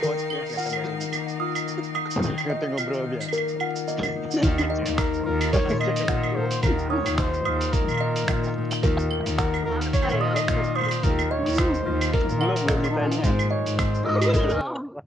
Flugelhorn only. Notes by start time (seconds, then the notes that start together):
4.98 A#4
5.25 A#4
5.53 C#5
5.80 D#5
6.35 C5
6.63 A#4
6.90 C#5
7.17 C5
7.73 A#4
9.38 A#4
9.65 A#4
9.94 C#5
10.21 D#5
10.76 C5
11.04 A#4
11.31 C#5
11.59 C5
12.14 A#4
13.23 C5
13.50 C#5
13.78 C5
14.05 D#5
14.33 D#5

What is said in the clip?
podcast kata Barindi. Kata ngobrol biasa. Kecewa. Kecewa. Ah, rugi gue. Apa ya overthinking? Hmm, Belum belum ditanya. belum.